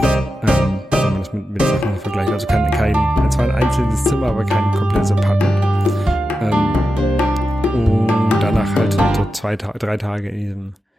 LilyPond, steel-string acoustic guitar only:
\new Staff \with { instrumentName = "Steel-string acoustic guitar" } { \time 4/4 \key g \minor \tempo 4 = 134 <ees g c'>8 r8 <ees g c'>8 r8 <ees g c'>8 r4 <ees g c'>8 | r1 | r1 | <d f bes d' g'>2 r8 <f bes d' g'>8 <f bes d' g'>8 <f bes d' g'>8 |
<c ees g d' g'>2 r8 <ees g d' g'>8 <ees g d' g'>8 <ees g d' g'>8 | <g, d f bes d' g'>8 r2. r8 | }